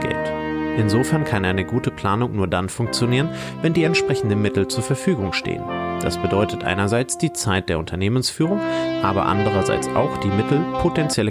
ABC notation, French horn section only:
X:1
M:3/4
L:1/16
Q:1/4=65
K:Flyd
V:1 name="French horn section"
_E8- E2 z2 | E4 G2 C2 C2 C F- | F8- F2 z2 | E4 G2 C2 C2 C E |]